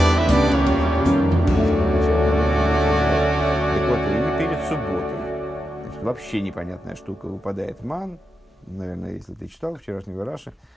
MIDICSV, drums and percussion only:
0, 0, Header, 1, 3, 480
1, 0, Start_track
1, 0, Key_signature, 2, "major"
1, 0, Tempo, 364299
1, 862, Tempo, 410397
1, 1822, Time_signature, 4, 2, 24, 8
1, 1822, Tempo, 443131
1, 10038, End_track
2, 0, Start_track
2, 0, Title_t, "Cymbal swell"
2, 2124, Note_on_c, 9, 59, 47
2, 5554, Note_off_c, 9, 59, 0
2, 10038, End_track
3, 0, Start_track
3, 0, Title_t, "Drums"
3, 376, Note_on_c, 9, 38, 77
3, 376, Note_on_c, 9, 44, 65
3, 376, Note_on_c, 9, 51, 80
3, 508, Note_off_c, 9, 38, 0
3, 508, Note_off_c, 9, 44, 0
3, 508, Note_off_c, 9, 51, 0
3, 678, Note_on_c, 9, 51, 54
3, 810, Note_off_c, 9, 51, 0
3, 873, Note_on_c, 9, 51, 66
3, 990, Note_off_c, 9, 51, 0
3, 1324, Note_on_c, 9, 44, 63
3, 1441, Note_off_c, 9, 44, 0
3, 1636, Note_on_c, 9, 43, 81
3, 1753, Note_off_c, 9, 43, 0
3, 1818, Note_on_c, 9, 49, 67
3, 1822, Note_on_c, 9, 36, 61
3, 1927, Note_off_c, 9, 49, 0
3, 1931, Note_off_c, 9, 36, 0
3, 10038, End_track
0, 0, End_of_file